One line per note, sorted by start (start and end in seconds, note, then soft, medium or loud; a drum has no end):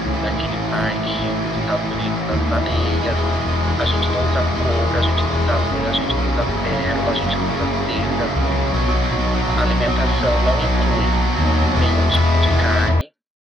0.05 0.32 C#2 medium
0.05 0.14 A2 soft
0.05 0.13 E3 soft
0.13 0.21 A2 medium
0.13 0.21 E3 medium
0.21 0.29 A2 soft
0.21 0.29 E3 soft
0.29 0.36 A2 medium
0.29 0.37 E3 medium
0.37 0.44 A2 soft
0.37 0.45 E3 soft
0.43 0.70 A1 medium
0.43 0.52 A2 medium
0.43 0.52 E3 medium
0.52 0.60 A2 medium
0.52 0.60 E3 soft
0.61 0.68 A2 medium
0.61 0.67 E3 medium
0.68 0.75 A2 medium
0.68 0.75 E3 soft
0.76 0.83 A2 medium
0.76 0.83 E3 medium
0.81 1.08 A1 medium
0.81 0.90 A2 soft
0.81 0.91 E3 medium
0.90 0.98 A2 medium
0.90 0.98 E3 medium
0.98 1.06 A2 soft
0.98 1.06 E3 soft
1.06 1.14 A2 medium
1.06 1.14 E3 medium
1.14 1.22 A2 medium
1.14 1.22 E3 medium
1.19 1.46 A1 medium
1.19 1.29 E3 medium
1.23 1.29 A2 medium
1.29 1.36 A2 medium
1.29 1.37 E3 medium
1.37 1.45 A2 medium
1.37 1.45 E3 medium
1.46 1.53 A2 medium
1.46 1.52 E3 medium
1.52 1.60 A2 medium
1.52 1.60 E3 medium
1.56 1.83 A1 medium
1.60 1.68 A2 medium
1.60 1.68 E3 soft
1.68 1.75 A2 medium
1.68 1.75 E3 medium
1.76 1.83 A2 soft
1.76 1.83 E3 medium
1.83 1.91 A2 medium
1.83 1.91 E3 medium
1.91 2.21 A1 medium
1.91 1.99 A2 soft
1.91 1.99 E3 medium
1.99 2.07 A2 medium
1.99 2.06 E3 medium
2.07 2.14 A2 soft
2.07 2.14 E3 soft
2.15 2.23 A2 medium
2.15 2.22 E3 medium
2.22 2.31 A2 soft
2.22 2.30 E3 soft
2.31 2.59 D#2 medium
2.31 2.39 A2 medium
2.31 2.37 E3 medium
2.38 2.46 A2 soft
2.38 2.45 E3 soft
2.45 2.54 A2 medium
2.45 2.53 E3 medium
2.53 2.61 A2 soft
2.53 2.61 E3 soft
2.61 2.69 A2 medium
2.61 2.69 E3 medium
2.69 2.96 E1 medium
2.69 2.76 E3 medium
2.69 2.77 G#3 medium
2.77 2.85 E3 soft
2.77 2.85 G#3 soft
2.85 2.91 E3 medium
2.85 2.93 G#3 medium
2.92 2.99 E3 soft
2.92 3.01 G#3 medium
3.00 3.08 E3 medium
3.00 3.08 G#3 medium
3.07 3.34 E1 medium
3.07 3.15 E3 soft
3.07 3.15 G#3 medium
3.16 3.22 E3 medium
3.16 3.24 G#3 medium
3.23 3.30 E3 soft
3.23 3.32 G#3 medium
3.31 3.39 E3 medium
3.31 3.39 G#3 medium
3.39 3.46 E3 soft
3.39 3.47 G#3 medium
3.44 3.71 E1 medium
3.44 3.53 E3 medium
3.44 3.54 G#3 medium
3.53 3.61 E3 medium
3.53 3.62 G#3 medium
3.61 3.69 E3 medium
3.61 3.70 G#3 medium
3.70 3.78 E3 medium
3.70 3.77 G#3 medium
3.78 3.85 E3 medium
3.78 3.86 G#3 medium
3.82 4.09 E1 medium
3.82 3.93 E3 medium
3.86 3.93 G#3 medium
3.93 4.01 E3 medium
3.93 4.00 G#3 medium
4.01 4.09 E3 medium
4.01 4.08 G#3 medium
4.09 4.15 E3 medium
4.09 4.17 G#3 medium
4.15 4.23 E3 medium
4.15 4.24 G#3 medium
4.20 4.47 E1 medium
4.24 4.32 E3 medium
4.24 4.31 G#3 medium
4.32 4.39 E3 soft
4.32 4.40 G#3 medium
4.39 4.46 E3 medium
4.39 4.48 G#3 medium
4.47 4.53 E3 medium
4.47 4.56 G#3 medium
4.53 4.61 E3 medium
4.53 4.63 G#3 medium
4.57 4.85 E1 medium
4.63 4.70 E3 medium
4.63 4.71 G#3 medium
4.71 4.78 E3 medium
4.71 4.79 G#3 medium
4.79 4.86 E3 soft
4.79 4.86 G#3 medium
4.86 4.94 E3 medium
4.86 4.94 G#3 medium
4.94 5.22 E1 medium
4.94 5.00 E3 soft
4.94 5.01 G#3 medium
5.01 5.09 E3 medium
5.01 5.09 G#3 medium
5.10 5.16 E3 soft
5.10 5.17 G#3 medium
5.17 5.24 E3 medium
5.17 5.24 G#3 medium
5.24 5.31 E3 soft
5.24 5.32 G#3 medium
5.32 5.60 E1 medium
5.32 5.39 E3 medium
5.32 5.41 G#3 medium
5.40 5.47 E3 soft
5.40 5.48 G#3 soft
5.48 5.55 E3 soft
5.48 5.56 G#3 medium
5.56 5.63 E3 soft
5.56 5.63 G#3 soft
5.63 5.71 E3 medium
5.63 5.71 G#3 medium
5.70 5.97 F#1 medium
5.70 5.78 F#2 medium
5.70 5.78 C#3 medium
5.78 5.85 F#2 soft
5.78 5.86 C#3 medium
5.86 5.94 F#2 medium
5.86 5.94 C#3 medium
5.94 6.01 F#2 soft
5.94 6.02 C#3 medium
6.01 6.09 F#2 medium
6.01 6.09 C#3 medium
6.09 6.36 B1 medium
6.09 6.17 F#2 soft
6.09 6.17 C#3 medium
6.17 6.25 F#2 medium
6.17 6.26 C#3 medium
6.26 6.32 F#2 soft
6.26 6.32 C#3 medium
6.32 6.40 F#2 medium
6.32 6.40 C#3 medium
6.40 6.47 F#2 soft
6.40 6.48 C#3 medium
6.47 6.73 F#1 medium
6.47 6.55 F#2 medium
6.47 6.56 C#3 medium
6.56 6.63 F#2 soft
6.56 6.64 C#3 medium
6.64 6.71 F#2 medium
6.64 6.71 C#3 medium
6.71 6.79 F#2 medium
6.71 6.79 C#3 medium
6.79 6.86 F#2 medium
6.79 6.88 C#3 medium
6.84 7.11 F#1 medium
6.84 6.94 F#2 medium
6.88 6.95 C#3 medium
6.94 7.02 F#2 medium
6.94 7.03 C#3 medium
7.02 7.09 F#2 medium
7.02 7.11 C#3 medium
7.10 7.17 F#2 medium
7.10 7.17 C#3 medium
7.18 7.25 F#2 medium
7.18 7.25 C#3 medium
7.22 7.49 F#1 medium
7.22 7.33 F#2 medium
7.27 7.33 C#3 medium
7.33 7.41 F#2 medium
7.33 7.41 C#3 medium
7.41 7.48 F#2 medium
7.41 7.49 C#3 medium
7.49 7.56 F#2 medium
7.49 7.56 C#3 medium
7.56 7.87 F#1 medium
7.56 7.63 F#2 medium
7.56 7.64 C#3 medium
7.63 7.71 F#2 medium
7.63 7.72 C#3 medium
7.72 7.80 F#2 medium
7.72 7.80 C#3 medium
7.80 7.87 F#2 medium
7.80 7.86 C#3 medium
7.86 7.94 F#2 medium
7.86 7.94 C#3 medium
7.95 8.25 F#1 medium
7.95 8.02 F#2 medium
7.95 8.03 C#3 medium
8.02 8.10 F#2 medium
8.02 8.10 C#3 medium
8.11 8.18 F#2 medium
8.11 8.18 C#3 medium
8.19 8.25 F#2 medium
8.19 8.26 C#3 medium
8.26 8.33 F#2 soft
8.26 8.34 C#3 medium
8.33 8.62 C#2 medium
8.33 8.41 F#2 medium
8.33 8.42 C#3 medium
8.42 8.50 F#2 soft
8.42 8.49 C#3 medium
8.50 8.56 F#2 medium
8.50 8.57 C#3 medium
8.57 8.65 F#2 soft
8.57 8.65 C#3 medium
8.65 8.73 F#2 medium
8.65 8.72 C#3 medium
8.72 9.00 B1 medium
8.72 8.79 B2 medium
8.72 8.81 F#3 medium
8.80 8.87 B2 medium
8.80 8.88 F#3 medium
8.87 8.94 B2 medium
8.87 8.96 F#3 medium
8.95 9.02 B2 medium
8.95 9.03 F#3 medium
9.03 9.11 B2 medium
9.03 9.11 F#3 medium
9.10 9.37 B1 medium
9.10 9.18 B2 medium
9.10 9.18 F#3 medium
9.19 9.26 B2 medium
9.19 9.26 F#3 medium
9.27 9.34 B2 medium
9.27 9.34 F#3 medium
9.35 9.42 B2 medium
9.35 9.42 F#3 medium
9.42 9.50 B2 medium
9.42 9.50 F#3 medium
9.48 9.75 B1 loud
9.48 9.57 B2 medium
9.48 9.58 F#3 medium
9.57 9.65 B2 medium
9.57 9.65 F#3 medium
9.65 9.72 B2 medium
9.65 9.73 F#3 medium
9.73 9.81 B2 medium
9.73 9.81 F#3 medium
9.81 9.88 B2 medium
9.81 9.88 F#3 medium
9.85 10.13 B1 medium
9.85 9.95 B2 medium
9.85 9.96 F#3 medium
9.95 10.03 B2 medium
9.95 10.04 F#3 medium
10.04 10.11 B2 medium
10.04 10.12 F#3 medium
10.12 10.19 B2 medium
10.12 10.19 F#3 medium
10.20 10.50 B1 loud
10.20 10.27 B2 medium
10.20 10.27 F#3 medium
10.27 10.35 B2 medium
10.27 10.36 F#3 medium
10.35 10.42 B2 medium
10.35 10.44 F#3 medium
10.42 10.50 B2 medium
10.42 10.51 F#3 medium
10.51 10.57 B2 medium
10.51 10.58 F#3 medium
10.58 10.88 B1 loud
10.58 10.64 B2 medium
10.58 10.67 F#3 medium
10.65 10.73 B2 medium
10.65 10.74 F#3 medium
10.74 10.81 B2 medium
10.74 10.82 F#3 medium
10.81 10.88 B2 medium
10.81 10.89 F#3 medium
10.88 10.96 B2 medium
10.88 10.97 F#3 medium
10.96 11.26 B1 medium
10.96 11.04 B2 medium
10.96 11.04 F#3 medium
11.04 11.12 B2 medium
11.04 11.12 F#3 medium
11.12 11.20 B2 medium
11.12 11.20 F#3 medium
11.20 11.28 B2 medium
11.20 11.28 F#3 medium
11.28 11.35 B2 medium
11.28 11.35 F#3 medium
11.35 11.64 D#2 medium
11.35 11.43 B2 medium
11.35 11.44 F#3 medium
11.44 11.51 B2 medium
11.44 11.52 F#3 medium
11.51 11.58 B2 medium
11.51 11.58 F#3 medium
11.59 11.67 B2 medium
11.59 11.66 F#3 medium
11.67 11.74 B2 medium
11.67 11.75 F#3 medium
11.75 12.08 E1 loud
11.75 12.12 E3 medium
11.75 12.13 G#3 loud
11.75 12.13 B3 loud
11.75 12.14 E4 loud
12.12 12.45 E1 medium
12.12 12.49 E3 medium
12.12 12.50 G#3 medium
12.12 12.50 B3 medium
12.12 12.52 E4 loud
12.50 12.83 E1 loud
12.50 12.87 E3 medium
12.50 12.70 G#3 loud
12.50 12.68 B3 loud
12.50 12.68 E4 loud
12.68 12.87 G#3 medium
12.68 12.87 B3 medium
12.68 12.88 E4 medium
12.87 13.01 E1 medium
12.87 muted overdriven electric guitar stroke soft